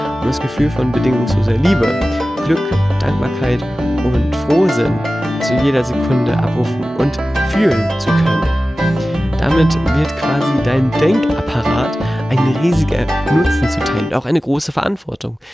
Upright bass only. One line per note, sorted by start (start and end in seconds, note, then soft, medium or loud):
0.00 0.36 D2 medium
0.58 1.08 A1 medium
1.29 1.79 G1 loud
2.01 2.50 D2 medium
2.71 3.21 G1 medium
3.43 3.73 B1 medium
3.79 4.09 C2 medium
4.14 4.64 D2 medium
4.85 5.35 A1 medium
5.57 6.07 D2 medium
6.28 6.78 A1 medium
6.99 7.49 C2 medium
7.70 8.21 G1 medium
8.42 8.68 C2 medium
8.78 9.09 A1 medium
9.14 9.44 B1 medium
9.50 9.80 C2 medium
9.85 10.36 D2 loud
10.57 11.08 A1 medium
11.29 11.79 D2 medium
12.00 12.51 A1 medium
12.72 13.22 G1 medium
13.44 13.94 D2 medium